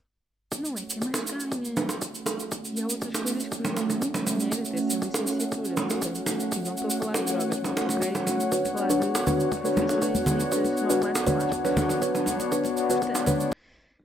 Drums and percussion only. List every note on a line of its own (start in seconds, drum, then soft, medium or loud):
0.52 kick loud
0.52 cabasa medium
0.65 cabasa soft
0.77 cabasa soft
0.90 cabasa medium
1.02 kick loud
1.02 cabasa soft
1.14 high bongo medium
1.14 cabasa medium
1.27 cabasa medium
1.40 cabasa soft
1.52 kick loud
1.52 cabasa soft
1.65 cabasa soft
1.77 low bongo medium
1.77 cabasa soft
1.89 high bongo medium
1.89 cabasa soft
2.02 kick loud
2.02 cabasa medium
2.15 cabasa soft
2.26 high bongo medium
2.26 low bongo soft
2.26 cabasa medium
2.40 cabasa soft
2.52 kick loud
2.52 cabasa medium
2.65 cabasa soft
2.77 cabasa soft
2.90 cabasa medium
3.02 kick loud
3.02 cabasa soft
3.14 high bongo medium
3.14 cabasa medium
3.27 cabasa medium
3.40 cabasa soft
3.52 kick loud
3.52 cabasa soft
3.65 low bongo medium
3.65 cabasa soft
3.77 high bongo medium
3.77 cabasa soft
3.90 low bongo soft
3.90 cabasa soft
4.02 kick loud
4.02 cabasa medium
4.14 low bongo medium
4.14 cabasa medium
4.27 low bongo soft
4.27 cabasa medium
4.40 cabasa soft
4.52 kick loud
4.52 cabasa medium
4.65 cabasa soft
4.77 cabasa soft
4.90 cabasa medium
5.02 kick loud
5.02 cabasa soft
5.14 high bongo medium
5.14 cabasa medium
5.27 cabasa medium
5.40 cabasa soft
5.52 kick loud
5.52 cabasa soft
5.65 cabasa soft
5.77 low bongo medium
5.77 cabasa soft
5.90 high bongo medium
5.90 cabasa medium
6.02 kick loud
6.02 cabasa medium
6.15 cabasa medium
6.26 high bongo medium
6.26 low bongo medium
6.26 cabasa medium
6.40 cabasa soft
6.52 kick loud
6.52 cabasa medium
6.65 cabasa soft
6.77 cabasa soft
6.90 cabasa medium
7.02 kick loud
7.02 cabasa soft
7.14 high bongo medium
7.14 cabasa medium
7.27 cabasa medium
7.40 cabasa medium
7.52 kick loud
7.52 cabasa soft
7.64 low bongo medium
7.64 cabasa soft
7.77 high bongo medium
7.77 cabasa soft
7.89 low bongo medium
7.89 cabasa soft
8.02 kick loud
8.02 cabasa medium
8.15 low bongo medium
8.15 cabasa soft
8.27 low bongo medium
8.27 cabasa medium
8.40 cabasa soft
8.52 kick loud
8.52 cabasa medium
8.65 muted conga medium
8.65 cabasa soft
8.77 cabasa soft
8.89 muted conga soft
8.89 cabasa medium
9.02 kick loud
9.02 cabasa soft
9.15 high bongo loud
9.15 cabasa medium
9.27 muted conga soft
9.27 high conga medium
9.27 low conga loud
9.27 cabasa medium
9.40 cabasa soft
9.52 kick loud
9.52 muted conga soft
9.52 high conga medium
9.52 cabasa medium
9.65 cabasa soft
9.77 low bongo medium
9.77 muted conga soft
9.77 high conga medium
9.77 cabasa soft
9.89 high bongo medium
9.89 cabasa soft
10.02 kick loud
10.02 cabasa medium
10.15 muted conga soft
10.15 high conga loud
10.15 cabasa medium
10.26 high bongo medium
10.26 low bongo medium
10.26 low conga medium
10.26 cabasa medium
10.40 muted conga soft
10.40 cabasa soft
10.52 kick loud
10.52 cabasa medium
10.64 muted conga medium
10.64 cabasa soft
10.77 cabasa soft
10.90 muted conga soft
10.90 cabasa medium
11.02 kick loud
11.02 cabasa soft
11.15 high bongo medium
11.15 cabasa medium
11.26 muted conga medium
11.26 high conga medium
11.26 low conga loud
11.26 cabasa medium
11.40 cabasa soft
11.52 kick loud
11.52 muted conga soft
11.52 high conga medium
11.52 cabasa soft
11.65 low bongo medium
11.65 cabasa soft
11.77 high bongo medium
11.77 muted conga soft
11.77 high conga medium
11.77 low conga medium
11.77 cabasa soft
11.89 low bongo soft
11.89 cabasa soft
12.02 kick loud
12.02 cabasa medium
12.15 low bongo medium
12.15 muted conga soft
12.15 cabasa soft
12.26 low bongo medium
12.26 high conga medium
12.26 cabasa medium
12.40 muted conga soft
12.40 cabasa soft
12.52 kick loud
12.52 cabasa medium
12.64 muted conga medium
12.64 cabasa soft
12.77 cabasa soft
12.90 muted conga soft
12.90 cabasa medium
13.02 kick loud
13.02 cabasa soft
13.15 high bongo medium
13.15 cabasa medium
13.26 muted conga medium
13.26 high conga medium
13.26 low conga loud
13.26 cabasa medium
13.40 cabasa soft